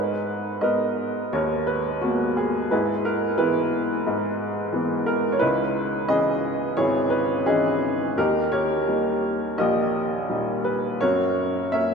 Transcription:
0.00 2.68 G#2 soft
0.00 1.28 D#4 soft
0.00 0.62 B4 medium
0.61 1.19 G#3 soft
0.61 1.19 B3 soft
0.61 1.33 A#4 soft
0.61 1.65 B4 soft
0.61 1.34 D#5 medium
1.33 2.68 D#2 medium
1.33 2.69 A#4 soft
1.33 1.69 C#5 medium
1.67 2.03 B4 medium
2.01 2.58 G#3 soft
2.01 2.59 A#3 soft
2.01 2.59 B3 soft
2.01 2.38 F#4 medium
2.37 2.69 G#4 medium
2.71 4.05 G#2 medium
2.71 3.37 E4 soft
2.71 3.37 G#4 soft
2.71 3.07 B4 medium
3.05 3.40 A#4 medium
3.38 3.93 E3 soft
3.38 3.93 G#3 soft
3.38 3.94 B3 soft
3.38 5.03 E4 soft
3.38 5.03 G#4 soft
3.38 5.12 B4 medium
4.07 5.38 G#2 medium
4.73 5.28 E3 soft
4.73 5.28 G#3 soft
4.73 5.28 B3 soft
5.06 5.35 A#4 medium
5.32 5.41 C#5 medium
5.39 8.13 C#2 medium
5.39 6.73 D#4 medium
5.39 6.73 E4 soft
5.39 6.10 B4 medium
6.08 6.63 E3 soft
6.08 6.64 C#4 soft
6.08 6.76 G#4 medium
6.08 6.73 D#5 medium
6.77 8.13 G#1 medium
6.77 7.46 E4 medium
6.77 7.45 G#4 medium
6.77 7.13 C#5 medium
7.10 7.47 B4 medium
7.46 8.03 E3 soft
7.46 8.03 C#4 soft
7.46 8.13 D#4 soft
7.46 8.13 E4 soft
7.46 8.19 G#4 medium
7.46 8.03 D#5 soft
8.17 10.98 D#2 soft
8.17 8.87 D#4 medium
8.17 8.52 G4 medium
8.17 8.51 A#4 medium
8.52 9.58 G4 soft
8.52 9.57 A#4 medium
8.52 9.54 C#5 medium
8.88 9.44 G3 soft
8.88 9.45 A#3 soft
8.88 9.45 D#4 soft
9.58 10.99 A#1 medium
9.58 10.99 G4 medium
9.58 10.98 A#4 medium
9.58 10.69 D#5 medium
10.30 10.88 A#2 soft
10.30 10.88 G3 soft
10.30 10.88 D#4 soft
10.64 11.03 B4 medium
11.01 11.94 F#2 medium
11.01 11.94 F#4 soft
11.01 11.72 A#4 soft
11.01 11.73 C#5 medium
11.72 11.94 F#3 soft
11.72 11.94 A#3 soft
11.72 11.94 C#4 soft
11.72 11.94 A#4 soft
11.72 11.94 C#5 soft
11.72 11.94 E5 medium

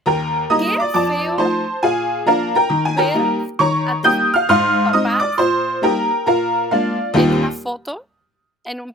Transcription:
0.06 0.43 D#2 medium
0.06 0.47 A#4 medium
0.06 0.47 G5 soft
0.06 0.43 A#5 medium
0.50 0.74 G3 soft
0.50 0.74 A#3 soft
0.50 0.75 D#4 soft
0.50 0.78 D#5 medium
0.50 0.78 A#5 medium
0.50 0.75 D#6 medium
0.80 0.94 D5 medium
0.80 0.92 D6 medium
0.94 1.31 F2 medium
0.94 1.36 D5 medium
0.94 1.36 A5 medium
0.94 1.32 D6 medium
1.38 1.62 F3 soft
1.38 1.63 A3 soft
1.38 1.63 D#4 soft
1.38 1.80 C5 soft
1.38 1.80 A5 soft
1.38 1.76 C6 medium
1.82 2.20 A#2 medium
1.82 2.24 G#4 medium
1.82 2.24 F5 medium
1.82 2.20 G#5 medium
2.26 2.50 F3 soft
2.26 2.51 A#3 soft
2.26 2.52 D4 soft
2.26 2.55 A#4 medium
2.26 2.55 F5 medium
2.26 2.52 A#5 medium
2.55 2.84 A#4 medium
2.55 2.84 G5 medium
2.55 2.81 A#5 medium
2.70 3.08 D#3 medium
2.85 2.97 G#5 medium
2.97 3.39 A#4 medium
2.97 3.39 G5 medium
2.97 3.35 A#5 medium
3.14 3.39 G3 soft
3.14 3.39 A#3 soft
3.14 3.40 D#4 medium
3.59 3.97 D#3 medium
3.59 4.01 C#5 medium
3.59 4.02 A#5 medium
3.59 3.97 C#6 medium
4.03 4.28 G3 soft
4.03 4.29 A#3 soft
4.03 4.29 D#4 soft
4.03 4.32 G5 medium
4.03 4.32 D#6 medium
4.03 4.29 G6 medium
4.34 4.49 F5 medium
4.34 4.46 F6 medium
4.49 4.87 G#2 medium
4.49 4.91 F5 medium
4.49 4.91 C6 medium
4.49 4.87 F6 loud
4.93 5.17 G#3 soft
4.93 5.18 C4 soft
4.93 5.18 D#4 medium
4.93 5.18 D#5 medium
4.93 5.16 D#6 medium
5.20 5.37 D5 medium
5.20 5.35 D6 medium
5.38 5.75 A#2 medium
5.38 5.80 C5 medium
5.38 5.75 C6 medium
5.82 6.06 G3 soft
5.82 6.07 A#3 soft
5.82 6.07 D#4 soft
5.82 6.24 A#4 medium
5.82 6.24 G5 medium
5.82 6.20 A#5 medium
6.26 6.64 A#2 medium
6.26 6.68 A#4 medium
6.26 6.68 F5 medium
6.26 6.64 A#5 medium
6.71 6.95 G#3 soft
6.71 6.96 A#3 soft
6.71 6.96 D4 soft
6.71 7.13 F4 soft
6.71 7.13 D5 soft
6.71 7.09 F5 medium
7.14 7.42 D#2 medium
7.14 7.42 A#2 medium
7.14 7.43 G3 medium
7.14 7.43 A#3 medium
7.14 7.43 D#4 medium
7.14 7.43 G4 medium
7.14 7.43 G5 medium

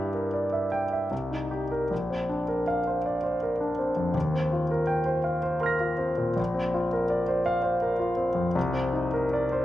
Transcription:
0.00 1.08 G2 soft
0.00 1.14 E4 soft
0.00 0.27 G4 soft
0.14 0.45 A#4 soft
0.34 0.65 D5 soft
0.53 0.84 E5 soft
0.72 1.03 G5 soft
0.93 1.12 E5 soft
1.11 1.89 C2 soft
1.31 1.63 D#4 soft
1.51 1.83 G4 soft
1.71 1.91 A#4 soft
1.91 4.11 A#1 soft
2.10 2.42 C4 soft
2.29 2.60 D4 soft
2.48 2.79 A#4 soft
2.68 2.98 F5 soft
2.87 3.16 C5 soft
3.06 3.34 D5 soft
3.23 3.52 C5 soft
3.43 3.71 A#4 soft
3.61 3.89 D4 soft
3.79 4.08 C4 soft
3.97 4.15 F2 soft
4.14 6.34 D#2 soft
4.34 4.63 C4 soft
4.52 4.81 F4 soft
4.71 5.00 A#4 soft
4.87 5.17 G5 soft
5.06 5.36 C5 soft
5.24 5.55 F5 soft
5.43 5.74 C5 soft
5.60 5.92 A#4 soft
5.60 6.33 C6 soft
5.60 6.35 F6 soft
5.66 6.36 A#6 soft
5.80 6.11 F4 soft
5.98 6.30 C4 soft
6.17 6.37 A#2 soft
6.36 8.51 A#1 soft
6.54 6.85 C4 soft
6.74 7.03 F4 soft
6.93 7.21 A#4 soft
7.10 7.39 D5 soft
7.28 7.57 C5 soft
7.46 7.75 F5 medium
7.63 7.92 C5 soft
7.82 8.11 A#4 soft
7.99 8.29 F4 soft
8.17 8.47 C4 soft
8.35 8.55 F2 soft
8.55 9.64 C2 soft
8.73 9.05 C4 soft
8.93 9.25 D#4 soft
9.13 9.45 A#4 soft
9.33 9.64 D5 soft
9.52 9.64 C5 soft

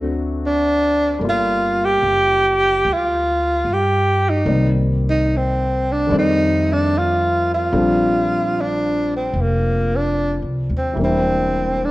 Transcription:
0.00 1.16 D2 medium
0.00 1.20 F#3 medium
0.00 0.20 A3 medium
0.00 1.18 A3 medium
0.00 1.21 C4 medium
0.00 1.21 D4 medium
0.00 1.21 F#4 medium
0.46 1.20 D4 medium
1.19 1.98 G1 medium
1.19 4.45 G3 soft
1.19 4.46 A3 soft
1.19 4.44 A#3 soft
1.19 4.46 D5 soft
1.24 4.49 F4 medium
1.29 1.86 F4 medium
1.85 2.94 G4 loud
2.03 2.80 F#1 medium
2.85 3.62 D2 medium
2.93 3.75 F4 medium
3.65 4.42 G2 medium
3.73 4.31 G4 medium
4.30 4.70 D#4 medium
4.45 6.05 C2 medium
4.45 6.05 D#3 soft
4.45 6.08 G3 soft
4.45 6.09 A#3 soft
4.45 6.10 C4 soft
4.45 6.10 D5 soft
5.10 5.38 D#4 medium
5.37 5.94 C4 medium
5.92 6.14 D4 medium
6.07 7.68 F2 medium
6.07 7.70 D#3 medium
6.07 7.71 G3 medium
6.07 7.72 A3 medium
6.12 7.73 C4 medium
6.12 7.73 D5 medium
6.19 6.74 D#4 medium
6.73 7.00 D4 medium
6.98 7.50 F4 medium
7.54 8.62 F4 medium
7.73 9.30 A#1 medium
7.73 10.97 F3 medium
7.73 10.94 G3 soft
7.73 10.97 C4 soft
7.73 10.97 D4 medium
7.73 10.97 A4 soft
8.61 9.12 D4 medium
9.17 9.43 C4 medium
9.34 10.38 F1 medium
9.41 9.98 A#3 medium
9.96 10.38 D4 medium
10.42 10.67 C2 medium
10.70 10.94 D#2 medium
10.78 10.98 C4 medium
10.94 11.91 E1 medium
10.94 11.91 E3 soft
10.94 11.91 G3 soft
10.99 11.91 A#3 soft
10.99 11.91 D4 soft
11.04 11.87 C4 medium
11.04 11.91 E4 soft
11.85 11.91 D4 medium

